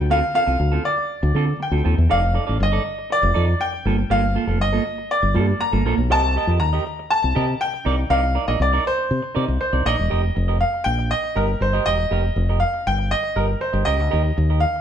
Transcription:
Already playing: D2 G5
0.10 C4 F4 A4 F5
0.22 muted clean electric guitar stroke
0.34 C4 F4 A4 F5
0.46 C2 C4 F4 A4
0.60 D2, muted clean electric guitar stroke
0.72 C4 F4 A4
0.85 D5, muted clean electric guitar stroke
0.98 muted clean electric guitar stroke
1.23 D2, muted clean electric guitar stroke
1.35 D3 C4 F4 A4
1.48 muted clean electric guitar stroke
1.60 G5, muted clean electric guitar stroke
1.71 D2 C4 F4 A4
1.84 D#2 C4 F4 A4
1.97 E2, muted clean electric guitar stroke
2.09 F1 D#4 A4 D5 F5
2.22 muted clean electric guitar stroke
2.34 D#4 A4 D5
2.47 A1 D#4 A4 D5
2.59 G1 D#5, muted clean electric guitar stroke
2.72 D#4 A4 D5
2.85 muted clean electric guitar stroke
2.98 muted clean electric guitar stroke
3.10 D5, muted clean electric guitar stroke
3.22 F1, muted clean electric guitar stroke
3.34 F2 D#4 A4 D5
3.48 muted clean electric guitar stroke
3.60 G5, muted clean electric guitar stroke
3.73 muted clean electric guitar stroke
3.85 G1 A#3 F4 A4
3.99 muted clean electric guitar stroke
4.10 G1 A#3 F4 A4 F5
4.23 muted clean electric guitar stroke
4.35 A#3 F4 A4
4.47 F1 A#3 F4 A4
4.60 G1 D#5, muted clean electric guitar stroke
4.73 A#3 F4 A4
4.85 muted clean electric guitar stroke
4.98 muted clean electric guitar stroke
5.11 D5
5.22 G1, muted clean electric guitar stroke
5.34 G2 A#3 F4 A4
5.61 A#5, muted clean electric guitar stroke
5.72 G1 A#3 F4 A4
5.85 A#1 A#3 F4 A4
5.97 B1, muted clean electric guitar stroke
6.10 C2 G4 A#4 D#5 A5
6.24 muted clean electric guitar stroke
6.36 G4 A#4 D#5
6.47 F2 G4 A#4 D#5
6.60 D#2 A#5, muted clean electric guitar stroke
6.73 G4 A#4 D#5
6.87 muted clean electric guitar stroke
6.99 muted clean electric guitar stroke
7.10 A5, muted clean electric guitar stroke
7.22 C2, muted clean electric guitar stroke
7.35 C3 G4 A#4 D#5
7.48 muted clean electric guitar stroke
7.61 G5, muted clean electric guitar stroke
7.73 muted clean electric guitar stroke
7.85 C2 D#4 A#4 D5
7.98 muted clean electric guitar stroke
8.10 C2 D#4 A#4 D5 F5
8.23 muted clean electric guitar stroke
8.35 D#4 A#4 D5
8.48 A#1 D#4 A#4 D5 D#5
8.60 C2 D5, muted clean electric guitar stroke
8.73 D#4 A#4 D5
8.86 C5, muted clean electric guitar stroke
8.98 muted clean electric guitar stroke
9.11 C3
9.22 muted clean electric guitar stroke
9.35 C3 D#4 A#4 D5
9.47 C2, muted clean electric guitar stroke
9.61 C5, muted clean electric guitar stroke
9.73 C2 D#4 A#4 D5
9.86 A#1 D#4 A#4 D5 D#5
9.99 E1, muted clean electric guitar stroke
10.10 F1 G4 A#4 D#5
10.24 muted clean electric guitar stroke
10.35 F1, muted clean electric guitar stroke
10.48 G4 A#4 D#5
10.61 F5
10.73 muted clean electric guitar stroke
10.84 A#1 G5
10.99 muted clean electric guitar stroke
11.10 D#5, muted clean electric guitar stroke
11.24 muted clean electric guitar stroke
11.36 G1 G4 A#4 D#5
11.48 muted clean electric guitar stroke
11.61 G1 C5, muted clean electric guitar stroke
11.73 G4 A#4 D#5
11.86 E1 G4 A#4 D#5
11.99 muted clean electric guitar stroke
12.11 F1 G4 A#4 F5
12.24 muted clean electric guitar stroke
12.36 F1, muted clean electric guitar stroke
12.49 G4 A#4 D#5
12.60 F5, muted clean electric guitar stroke
12.74 muted clean electric guitar stroke
12.87 G1 G5
12.98 muted clean electric guitar stroke
13.10 D#5, muted clean electric guitar stroke
13.23 muted clean electric guitar stroke
13.36 G1 G4 A#4 D#5
13.48 muted clean electric guitar stroke
13.61 C5, muted clean electric guitar stroke
13.73 G1 G4 A#4 D#5
13.85 C#2 G4 A#4 D#5
13.99 D2, muted clean electric guitar stroke
14.10 D#2 G4 A#4 D#5
14.24 muted clean electric guitar stroke
14.37 D#2, muted clean electric guitar stroke
14.50 G4 A#4 D#5
14.60 F5
14.76 muted clean electric guitar stroke

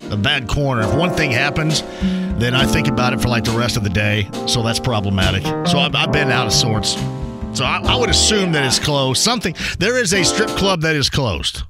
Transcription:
Already playing: D#3 G3 A#3 D4 D#4 F4
0.77 F#3 A3
0.82 C4 D#4, brush sweep, snare
0.88 F4
1.69 snare
2.01 F#3
2.30 F3
2.51 A#2 F3
2.57 A3 C4 D4, brush sweep, snare
2.63 A4
3.46 snare
4.32 A#3 C4 G4, brush sweep, snare
5.21 D3, snare
5.44 D#3
5.65 F3
5.89 D3
6.03 G3 A3
6.08 D#3 C4 D#4, brush sweep
6.14 G4
6.33 C3
6.53 D3
6.77 B2
6.96 C3, snare
7.21 A#2
7.41 A2
7.65 G#2
7.81 F3 A3 C4 D#4, brush sweep, snare
7.86 A2 G4
8.08 D#2
8.71 snare
9.59 A#1, brush sweep
10.15 C4 D4
10.22 F4 A4
10.47 snare, hi-hat pedal

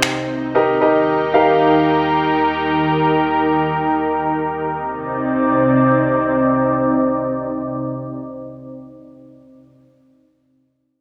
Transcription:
Already playing: C3 C4 D#4 G4 C5 D#5, downlifter
0.02 finger snap
0.55 D#3 D#4 G4 A#4 D#5
0.81 D#4 G4 A#4 D#5
1.34 D#4 G4 A#4 F5
4.76 C3 C4 D#4 D5

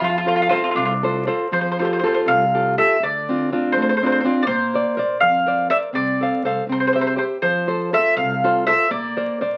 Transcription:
0.00 F2 F3 F4
0.10 F4
0.18 F4
0.26 F4 A4 C5
0.36 F4
0.42 F4
0.49 F2 C4 F4 A4 C5
0.55 F4
0.64 F4
0.71 C3 F4
0.75 C2 D4 F4
0.85 F4
1.03 F4 A4 C5
1.27 C4 F4 A4 C5
1.51 F2 F3 C5
1.61 C5
1.72 C5
1.79 F4 G4 A4 C5
1.85 C5
1.93 C5
1.99 F2 C5
2.03 F4 G4 A4 C5
2.14 C5
2.26 C2 C3 F5
2.55 F4 G4 A4
2.78 F4 G4 A4 E5
3.00 D2 D3 D5
3.29 C4 D4 F4
3.50 D2 C4 D4 F4
3.72 A1 C5
3.77 A3
3.82 C5
3.89 C5
3.97 C5
4.03 C4 D4 F4 C5
4.12 C5
4.20 C5
4.25 C4 D4 F4
4.43 A#1 D5
4.47 A#3 C5
4.74 A#4 C5 D5
4.97 A#1 A#4 C5 D5
5.20 F2 F3 F5
5.46 A#4 C5 D5
5.70 A#4 C5 D5 E5
5.93 C2 C4 D5
6.21 A4 C5 F5
6.43 C2 A4 C5 F5
6.67 C2 C4
6.72 C5
6.80 C5
6.87 C5
6.93 G4 C5 E5
7.01 C5
7.07 C5
7.16 G4 C5 E5
7.42 F2 F3 C5
7.67 F4 A4 C5
7.93 F2 F4 A4 C5 E5
8.16 C2 C3 F5
8.44 F4 A4 C5
8.67 F4 A4 C5 E5
8.91 A#1 A#3 D5
9.17 A#4 C5 D5
9.41 A#1 A#4 C5 D5

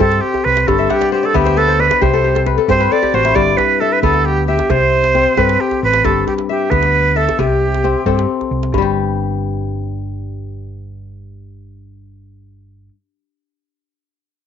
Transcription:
Already playing: C3 E5
0.00 G2 C4 A4, djembe bass
0.12 djembe slap
0.21 G4
0.34 djembe slap, djembe tone
0.44 C2 B4
0.57 B4, djembe slap
0.67 G1 G2 A4, djembe bass
0.79 E5
0.90 G4 F#5, djembe tone
1.01 D5, djembe slap
1.12 G4 C5
1.23 A4 D5
1.34 D2 B3 G4 E5, djembe bass
1.45 C5, djembe slap, djembe tone
1.57 A4 B4
1.68 C5
1.79 B4 D5
1.90 B4, djembe slap, djembe tone
2.01 C2 C3 G4 C5, djembe bass
2.13 A4
2.24 G4
2.35 A4, djembe slap
2.46 B4, djembe slap, djembe tone
2.58 A4
2.68 G2 C4 G4 C5, djembe bass
2.80 B4, djembe slap
2.92 A4 D5
3.02 G4, djembe slap, djembe tone
3.14 A1 F#4 C5
3.25 E4, djembe slap
3.35 G1 G2 D5, djembe bass
3.57 B4, djembe tone
3.80 A4 E5
3.92 B4
4.03 D2 B3 A4, djembe bass
4.14 djembe tone
4.25 G4
4.47 G4 E5
4.59 djembe slap, djembe tone
4.70 C2 C3 C5, djembe bass
5.04 djembe slap
5.15 C4, djembe slap, djembe tone
5.37 G2 C4 A4 B4, djembe bass
5.49 djembe slap
5.61 G4
5.71 djembe slap, djembe tone
5.83 A1 B4
5.93 djembe slap
6.04 G1 G2 A4, djembe slap, djembe bass
6.27 G4, djembe slap, djembe tone
6.38 djembe slap
6.49 G4 E5
6.70 D2 B3 B4, djembe bass
6.83 djembe slap, djembe tone
6.94 djembe slap
7.16 A4 E5, djembe slap
7.29 djembe slap, djembe tone
7.39 C2 C3 G4, djembe bass
7.74 djembe slap
7.84 C4, djembe tone
7.96 djembe slap
8.06 G2 C4 A4, djembe slap, djembe bass
8.19 djembe slap
8.41 djembe slap, djembe tone
8.51 C2, djembe slap
8.63 djembe slap
8.72 G1 G2, djembe bass
8.78 G3 G4

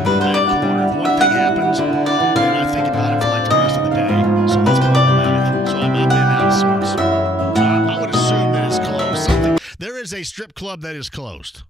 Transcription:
0.05 G3 B3 D4 E4 F#4 G4 B4 F#5
0.20 G4 B4 C5 F#5
0.34 D5, muted cavaquinho stroke
0.46 B3 D4 F#4 G4 B4 F#5
0.62 D3 G3 D4 G4 B4 F#5
0.78 G4 B4 F#5
0.90 B3 D4 F#4
1.04 G4 B4 E5 F#5
1.20 G3 D4 G4 B4 F#5
1.34 B3 D4 F#4 G4 B4 F#5
1.48 B3 D4 F#4, muted cavaquinho stroke
1.61 B3 D4 F#4 G4 B4 F#5
1.77 D3 B3 D4 F#4 G4 B4 F#5
1.93 D3
2.05 D4 G4 B4 D5 F#5
2.19 E3 G4 B4 F#5
2.34 D3 C4 D4 F4 A4 C5 F5
2.49 A4 C5 F5
2.63 muted cavaquinho stroke
2.76 C4 F4 A4 C5 F5
2.92 A2 D3 D4 A4 C5 F5
3.07 A4 C5 F5
3.20 C4 F4 A4 D5
3.34 A4 C5 F5
3.50 C#3 F3 B3 D#4 F4 B4 C#5 D#5 F5
3.65 F3 B3 D#4 B4 C#5 F5
3.78 muted cavaquinho stroke
3.91 F3 B3 D#4 B4 C#5 F5
4.08 G#2 F3 B3 D#4 F4 B4 C#5 F5
4.24 G#2
4.36 F4 B4 C#5 F5
4.49 G#2 B4 C#5 F5
4.65 C3 G3 B3 E4 G4 B4 C5 G5
4.80 B4 C5 G5
4.94 D5, muted cavaquinho stroke
5.07 G3 B3 E4 B4 C5 G5
5.23 G2 C3 E4 B4 C5 G5
5.38 B4 C5 G5
5.52 G3 B3 E4
5.65 B4 C5 E5 G5
5.81 C3 E4 G4 B4 C5 G5
5.95 G3 B3 E4 B4 C5 G5
6.09 F#5, muted cavaquinho stroke
6.22 B4 C5 G5
6.39 G2 G3 B3 E4 B4 C5 G5
6.55 G3
6.67 E4 B4 C5 G5
6.81 G2 B4 C5 G5
6.97 F#2 E3 A3 C#4 E4 F#4 A4 C#5 E5
7.12 A4 C#5 E5
7.25 muted cavaquinho stroke
7.39 E3 A3 C#4 A4 C#5 E5
7.55 A2 C#3 F#4 A4 C#5 E5 F#5
7.70 A4 C#5 E5
7.84 E3 A3 C#4
7.96 A4 C#5 E5
8.12 B2 F#3 A3 D#4 F#4 A4 B4 D#5
8.27 F#3 A3 D#4 A4 B4 D#5
8.41 muted cavaquinho stroke
8.54 A4 B4 D#5
8.70 F#2 F#3 A3 D#4 A4 B4 D#5
8.86 F#3
8.98 D#4 A4 B4 D#5 E5
9.12 D#3 A4 B4 D#5
9.28 E3 B3 D4 G4 B4 E5, kick, cross-stick, closed hi-hat
9.43 G4 B4 E5

